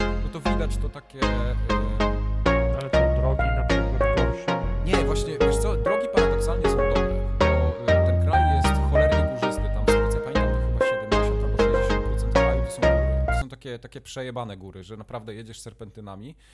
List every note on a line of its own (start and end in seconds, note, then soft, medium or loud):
0.00 0.27 F1 loud
0.00 0.42 G#3 medium
0.00 0.42 F4 medium
0.00 0.42 C5 loud
0.45 0.87 F#1 medium
0.45 0.64 G#3 medium
0.45 0.64 F4 medium
0.45 0.64 C5 medium
1.22 1.65 G#1 loud
1.22 1.42 G#3 medium
1.22 1.42 D#4 medium
1.22 1.42 C5 loud
1.69 2.16 F#1 medium
1.69 1.88 G#3 medium
1.69 1.88 D#4 medium
1.69 1.88 C5 medium
2.00 2.19 G#3 medium
2.00 2.19 D#4 medium
2.00 2.19 C5 medium
2.15 2.43 G#1 medium
2.46 2.74 A#1 loud
2.46 2.89 F3 medium
2.46 2.89 C#4 medium
2.46 2.89 A#4 loud
2.46 2.56 C#5 medium
2.93 3.35 C2 medium
2.93 3.11 F3 medium
2.93 3.12 C#4 medium
2.93 3.12 A#4 medium
2.93 3.02 D#5 medium
3.39 3.67 A#1 medium
3.39 3.49 F5 medium
3.70 4.13 G#1 loud
3.70 3.89 F3 loud
3.70 3.89 C#4 medium
3.70 3.90 A#4 loud
4.01 4.10 C#5 medium
4.17 4.30 A#1 medium
4.17 4.35 F3 medium
4.17 4.35 C#4 medium
4.17 4.36 A#4 medium
4.48 4.66 F3 medium
4.48 4.66 C#4 medium
4.48 4.66 A#4 medium
4.62 4.91 F1 loud
4.93 5.22 F#1 loud
4.93 5.37 F#3 medium
4.93 5.37 C#4 medium
4.93 5.03 G#4 loud
4.93 5.37 G#4 loud
5.40 5.82 G#1 medium
5.40 5.59 F#3 medium
5.40 5.59 C#4 medium
5.40 5.59 G#4 medium
5.40 5.49 A#4 medium
5.86 5.96 C#5 medium
6.17 6.60 F#1 loud
6.17 6.37 F#3 medium
6.17 6.37 C#4 medium
6.17 6.37 G#4 loud
6.17 6.27 A#4 medium
6.64 7.06 F1 loud
6.64 6.83 F#3 medium
6.64 6.83 C#4 medium
6.64 6.73 G#4 medium
6.64 6.83 G#4 medium
6.79 7.23 C#5 medium
6.95 7.14 F#3 medium
6.95 7.14 C#4 medium
6.95 7.14 G#4 medium
7.10 7.38 F#1 medium
7.40 7.69 D#2 loud
7.40 7.84 G3 medium
7.40 7.84 D#4 medium
7.40 7.84 A#4 loud
7.40 7.51 C#5 medium
7.88 8.30 F2 medium
7.88 8.06 G3 medium
7.88 8.06 D#4 medium
7.88 8.07 A#4 medium
7.88 7.97 D#5 medium
8.33 8.62 D#2 loud
8.33 8.43 G5 medium
8.64 9.08 C#2 loud
8.64 8.84 G3 medium
8.64 8.84 D#4 medium
8.64 8.84 A#4 loud
8.95 9.05 D#5 medium
9.11 9.25 D#2 loud
9.11 9.30 G3 medium
9.11 9.30 D#4 medium
9.11 9.30 A#4 medium
9.42 9.61 G3 medium
9.42 9.61 D#4 medium
9.42 9.61 A#4 medium
9.57 9.85 G1 medium
9.88 10.16 G#1 loud
9.88 10.31 G#3 medium
9.88 10.31 D#4 medium
9.88 9.98 A#4 loud
9.88 10.32 C5 loud
10.35 10.77 A#1 medium
10.35 10.54 G#3 medium
10.35 10.54 D#4 medium
10.35 10.44 C5 medium
10.35 10.54 C5 medium
10.81 10.91 C5 medium
11.12 11.55 G#1 loud
11.12 11.31 G#3 loud
11.12 11.32 D#4 medium
11.12 11.22 G#4 medium
11.12 11.32 C5 loud
11.59 12.01 F#1 medium
11.59 11.77 G#3 medium
11.59 11.77 D#4 medium
11.59 11.68 A#4 medium
11.59 11.78 C5 medium
11.74 12.18 C5 medium
11.90 12.08 G#3 medium
11.90 12.08 D#4 medium
11.90 12.08 C5 medium
12.05 12.37 G#1 medium
12.35 12.64 A#1 loud
12.35 12.79 F3 loud
12.35 12.79 C#4 medium
12.35 12.79 A#4 loud
12.35 12.45 C#5 medium
12.82 13.25 C2 medium
12.82 13.01 F3 medium
12.82 13.01 C#4 medium
12.82 13.01 A#4 medium
12.82 12.92 D#5 medium
13.28 13.42 A#1 medium
13.28 13.38 F5 medium